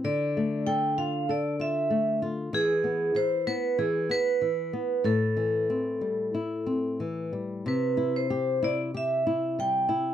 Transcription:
<<
  \new Staff \with { instrumentName = "Vibraphone" } { \time 4/4 \key a \minor \tempo 4 = 95 d''4 g''8 f''8 d''8 e''4 r8 | gis'4 c''8 b'8 gis'8 b'4. | a'2. r4 | \key c \major b'8. c''8. d''8 e''4 g''4 | }
  \new Staff \with { instrumentName = "Nylon-string guitar" } { \time 4/4 \key a \minor d8 a8 a'8 f'8 a'8 f'8 a8 f'8 | e8 b8 e8 b8 e8 b8 e8 b8 | a,8 e8 c'8 g8 e'8 c'8 e8 g8 | \key c \major c8 e'8 g'8 e'8 g'8 e'8 g8 e'8 | }
>>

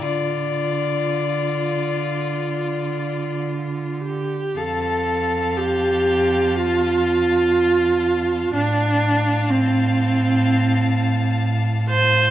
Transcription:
<<
  \new Staff \with { instrumentName = "Violin" } { \time 4/4 \key d \minor \tempo 4 = 61 d''2. r4 | \key f \major a''1 | a''1 | }
  \new Staff \with { instrumentName = "Violin" } { \time 4/4 \key d \minor f'2.~ f'8 r8 | \key f \major f''1 | f''1 | }
  \new Staff \with { instrumentName = "Viola" } { \time 4/4 \key d \minor f'2.~ f'8 g'8 | \key f \major a'4 g'4 f'2 | d'4 c'2 r8 c''8 | }
  \new Staff \with { instrumentName = "Cello" } { \clef bass \time 4/4 \key d \minor d1 | \key f \major f,1 | a,1 | }
>>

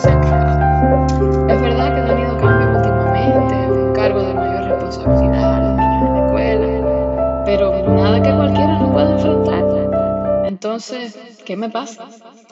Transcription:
<<
  \new Staff \with { instrumentName = "Grand piano" } { \time 4/4 \key c \major \tempo 4 = 45 << { r8 g''8 r4 <c''' f''' g'''>2 | r8 a''8 r2. | } \\ { c''16 f''8 c''16 g'16 c''16 f''16 c''16 g'16 f''16 g''16 c''16 g'16 c''16 f''16 c''16 | d''16 e''8 d''16 a'16 d''16 e''16 d''16 a'16 e''16 a''16 d''16 a'16 d''16 e''16 d''16 | } >> }
  \new Staff \with { instrumentName = "Grand piano" } { \clef bass \time 4/4 \key c \major \tuplet 3/2 { d,4 c'8 } r4 \tuplet 3/2 { a,4 c'8 } r4 | \tuplet 3/2 { c,4 c'8 } r4 \tuplet 3/2 { g,4 c'8 } r4 | }
>>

